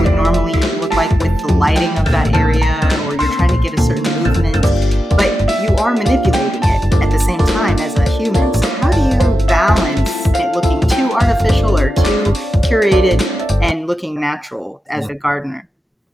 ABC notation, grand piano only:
X:1
M:4/4
L:1/8
Q:"Swing 16ths" 1/4=105
K:Gdor
V:1 name="Grand piano"
d e2 a3 g2 | a b2 c'3 z2 | z2 d e2 f g a- | a6- a z |
c e3 f2 g f- | f3 z4 z |]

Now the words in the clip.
would normally look like with the lighting of that area, mm-hmm. or you're trying to get a certain movement, but you are manipulating it at the same time as a human. So, how do you balance it looking too artificial or too curated and looking natural as a gardener?